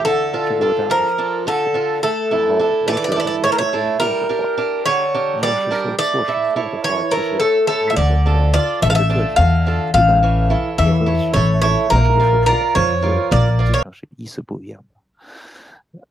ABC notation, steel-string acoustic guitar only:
X:1
M:7/8
L:1/8
Q:1/4=106
K:Dm
V:1 name="Steel-string acoustic guitar"
D, [DFA] [DFA] F, [DFA] D, [DFA] | A, [DEA] [DEA] E, [DEA] A, [DEA] | G, [DGB] [DGB] D, [DGB] G, [DGB] | A, [EAe] [EA^c] E, [EAc] A, [EAc] |
D, [DFA] [DFA] A, [DFA] D, [DFA] | A, [E,A^c] [EAc] E, [EAc] A, [EAc] | B, [FBd] [FBd] F, [FBd] B, [FBd] |]